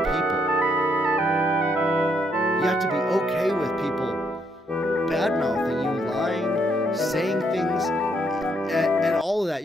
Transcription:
X:1
M:2/4
L:1/16
Q:1/4=105
K:Em
V:1 name="Flute"
^d'8 | b4 b4 | c'4 b4 | b6 z2 |
B3 d e2 ^g2 | f2 e c d4 | ^d c d e f2 a2 | g2 f2 e4 |]
V:2 name="Oboe"
A8 | B4 B4 | A4 A4 | G6 z2 |
G B G B ^G B G B | G A G A G A G A | B A B A E G E G | E G E G E G E G |]
V:3 name="Clarinet"
f3 a b3 a | g3 f e3 z | a2 f2 ^d2 d2 | e6 z2 |
E G E G D E D E | C A, C A, C A, C A, | C B, C B, B, E B, E | B, E B, E B, E B, E |]
V:4 name="French horn" clef=bass
^D,8 | E,4 E,4 | F,4 F,4 | G,6 z2 |
E, G, E, G, B, ^G, B, G, | A, G, A, G, A, G, A, G, | ^D, F, D, F, E, G, E, G, | E, G, E, G, E, G, E, G, |]
V:5 name="Bassoon" clef=bass
F,,8 | G,,8 | A,,4 B,,4 | E,,6 z2 |
E,,8 | A,,8 | B,,4 E,,4 | G,,8 |]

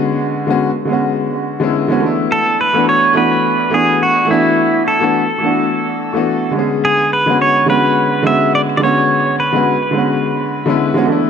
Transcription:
X:1
M:4/4
L:1/16
Q:"Swing 16ths" 1/4=106
K:Dlyd
V:1 name="Pedal steel guitar"
z16 | A2 B2 c2 B4 G2 F2 E2- | E2 A12 z2 | G2 B2 c2 B4 e2 d3/2 d/2 c2- |
c2 B12 z2 |]
V:2 name="Grand piano"
[D,G,B,CF]3 [D,G,B,CF] z2 [D,G,B,CF]4- [D,G,B,CF] [D,G,B,CE]2 [D,G,B,CF] [E,A,B,DE]2- | [E,A,B,DE]3 [E,A,B,DF]3 [E,A,B,DF]4 [E,A,B,DF]4 [E,A,B,DF]2- | [E,A,B,DF]3 [E,A,B,DF] z2 [E,A,B,DF]4- [E,A,B,DF] [E,A,B,DF]3 [D,G,B,CG]2- | [D,G,B,CG]3 [D,G,B,CF]3 [D,G,B,CF]4 [D,G,B,CF]4 [D,G,B,CF]2- |
[D,G,B,CF]3 [D,G,B,CF] z2 [D,G,B,CF]4- [D,G,B,CF] [D,G,B,CE]2 [D,G,B,CF] [E,A,B,DE]2 |]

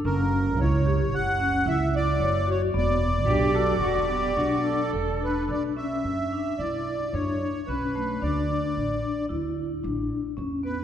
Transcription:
X:1
M:5/4
L:1/8
Q:1/4=111
K:Bm
V:1 name="Accordion"
^A2 c2 f2 e d2 c | d8 z B | d e3 d2 c2 B2 | d4 z4 z B |]
V:2 name="Cello"
z8 z2 | z2 G A F G F A3 | z8 z2 | z8 z2 |]
V:3 name="Vibraphone"
C2 E G2 C E2 c F | B,2 D F2 B, D2 A D | D C2 D E2 D2 C A, | D D2 D E2 D2 C B, |]
V:4 name="Upright bass" clef=bass
F,,,2 C,,2 F,,,2 C,,2 F,,,2 | E,,,2 B,,,2 E,,,2 B,,,2 E,,,2 | B,,,2 F,, z B,,,2 F,, z B,,,2 | D,,2 A,,, z D,,2 A,,, z E,,2 |]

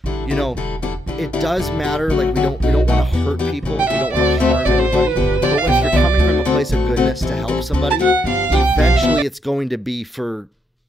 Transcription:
X:1
M:4/4
L:1/8
Q:"Swing" 1/4=234
K:Amix
V:1 name="Violin"
z8 | z8 | z8 | z4 z g e2 |
[K:G] d2 e2 d c2 B- | B2 d =f g e d2- | d2 z6 | z4 z a f2 |
=f2 g2 f e2 d |]
V:2 name="Steel-string acoustic guitar"
[D,G,DEA] z [D,G,DEA] z [D,G,DEA] z [D,G,DEA] z | [D,G,DEA] z [D,G,DEA] z [D,G,DEA] z [D,G,DEA] z | [D,F,A,CF] z [D,F,A,CF] z [B,,F,A,^DF] z [B,,F,A,DF] z | [E,B,DG] z [E,B,DG] z [C,E,A,CG] z [C,E,A,CG] z |
[K:G] [D,A,CFA] z [D,A,CFA] z [D,A,CFA] z [D,A,CFA] z | [D,=F,B,DG] z [D,F,B,DG] z [D,F,B,DG] z [D,F,B,DG] z | [D,A,CFA] z [D,A,CFA] z [D,A,CFA] z [D,A,CFA] z | [E,G,CEA] z [E,G,CEA] z [D,A,CFA] z [D,A,CFA] z |
[D,=F,B,DG] z [D,F,B,DG] z [D,F,B,DG] z [D,F,B,DG] z |]
V:3 name="Upright bass" clef=bass
A,,,4 E,,,4 | A,,,4 E,,,4 | A,,,4 B,,,4 | E,,4 A,,,4 |
[K:G] D,,4 A,,,4 | G,,,2 A,,,2 B,,,2 C,,2 | D,,4 A,,,4 | A,,,4 D,,4 |
G,,,2 C,,2 B,,,2 A,,,2 |]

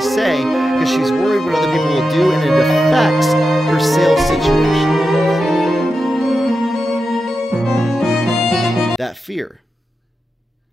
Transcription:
X:1
M:3/4
L:1/16
Q:1/4=122
K:Ab
V:1 name="Violin"
a2 c'2 a2 c'2 a2 c'2 | [K:Bbm] b2 c'2 b2 c'2 b2 c'2 | =a2 c'2 a2 c'2 b2 d'2 | b2 c'2 b2 =g2 =a2 c'2 |
b2 d'2 b2 d'2 b2 d'2 | z c d2 e2 f2 g f e f |]
V:2 name="Violin"
c2 e2 c2 e2 c2 e2 | [K:Bbm] e2 g2 e2 g2 e2 g2 | e2 f2 e2 f2 d2 f2 | e2 g2 B2 ^c2 =A2 =c2 |
B2 d2 B2 d2 B2 d2 | z C D2 E2 F2 G F E F |]
V:3 name="Cello"
A3 E F3 G A2 z2 | [K:Bbm] B2 c6 d2 e2 | c6 =A2 B2 F G | A2 =G6 E3 C |
C4 B,4 z4 | B,,4 B,,4 B,,4 |]
V:4 name="Viola" clef=bass
C12 | [K:Bbm] E,12- | E,8 D4 | E,4 =E,4 F,4 |
B,8- B,2 z2 | F,2 F,2 F,2 F,2 F,2 F,2 |]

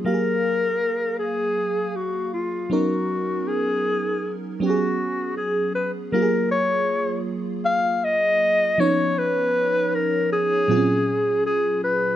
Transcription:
X:1
M:4/4
L:1/8
Q:"Swing 16ths" 1/4=79
K:F#
V:1 name="Clarinet"
A3 G2 F E F- | F G2 z F2 G B | A c2 z e d2 c | B2 A G3 G B |]
V:2 name="FM electric piano"
[F,A,=G^Ge]6- [F,A,=G^Ge] [F,B,CDA]- | [F,B,CDA]4 [F,B,C=G^G]4 | [F,A,E=G^G]6- [F,A,E=G^G] [E,B,CDc]- | [E,B,CDc]4 [A,,F,^B,CEG]4 |]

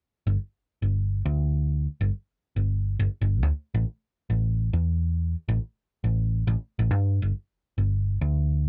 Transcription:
X:1
M:4/4
L:1/16
Q:"Swing 16ths" 1/4=138
K:Aphr
V:1 name="Picked electric bass" clef=bass
z2 G,,, z4 G,,,4 D,,4- D,,- | D,, z G,,, z4 G,,,4 G,,, z G,,,2 D,, | z2 A,,, z4 A,,,4 E,,4- E,,- | E,, z A,,, z4 A,,,4 A,,, z2 A,,, G,,- |
G,,2 G,,, z4 G,,,4 D,,4- D,, |]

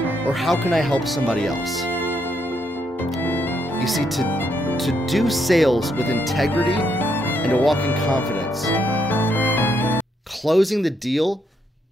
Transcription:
X:1
M:3/4
L:1/16
Q:1/4=127
K:F
V:1 name="Violin"
c3 g f3 e d3 e | f8- f2 z2 | c e3 f2 a2 e2 g2 | f d3 c6 z2 |
d f3 g2 b2 ^f2 a2 | f e3 d6 z2 | e g3 a2 c'2 ^g2 a2 |]
V:2 name="Grand piano"
A,,,2 [Cc]2 B,,,2 [DB]2 C,,2 [CB]2 | F,,2 [CA]2 [FA]2 [CA]2 [FA]2 [CA]2 | [F,,,F,,]2 [CFA]2 [F,,,F,,]2 [CFA]2 [G,,,G,,]2 [CB]2 | [F,,,F,,]2 [CFA]2 [F,,,F,,]2 [CFA]2 [F,,,F,,]2 [CFA]2 |
[G,,,G,,]2 [B,Dd]2 [G,,,G,,]2 [B,Dd]2 [A,,,A,,]2 [CDd]2 | [G,,,G,,]2 [B,Gd]2 [G,,,G,,]2 [B,Gd]2 [G,,,G,,]2 [B,Gd]2 | [A,,,A,,]2 [CEc]2 [A,,,A,,]2 [CEc]2 [=B,,,=B,,]2 [DE=B]2 |]
V:3 name="Cello" clef=bass
C3 G F3 E D3 E | F8- F2 z2 | C, E,3 F,2 A,2 E,2 G,2 | F, D,3 C,6 z2 |
D, F,3 G,2 B,2 ^F,2 A,2 | F, E,3 D,6 z2 | E, G,3 A,2 C2 ^G,2 A,2 |]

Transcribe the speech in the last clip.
or how can i help somebody else you see to to do sales with integrity and to walk in confidence closing the deal